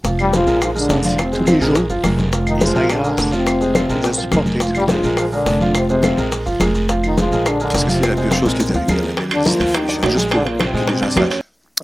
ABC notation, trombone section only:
X:1
M:4/4
L:1/8
Q:1/4=210
K:Fdor
V:1 name="Trombone section" clef=bass
z [G,,G,] [F,F]2 [F,F] [D,D]3 | [C,C] [C,C]3 z4 | z [E,E] [F,F]2 [D,D] [D,D]2 [C,C]- | [C,C]6- [C,C] z |
z [G,,G,] [F,F]2 [F,F] [D,D]3 | [C,C] [C,C]3 z4 | z [E,E] [F,F]2 [D,D] [D,D]2 [C,C]- | [C,C]6- [C,C] z |
z [D,D] [F,F]2 [E,E]3 z | [D,D] [B,,B,] [C,C]2 [C,C]3 z |]